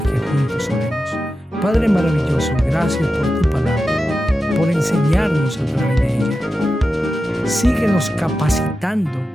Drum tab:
SD |-oooo-oo|--------|-oooooo-|-oooooo-|
BD |o-------|--------|o-------|o-------|

SD |-oooo-o-|-oooo-oo|-oooooo-|-oooooo-|
BD |o-------|o-------|o-------|o-------|

SD |-oooooo-|-ooooooo|--------|
BD |o-------|o-------|o-------|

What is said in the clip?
que juntos oremos. Padre maravilloso, gracias por tu palabra, por enseñarnos a través de ella. Síguenos capacitando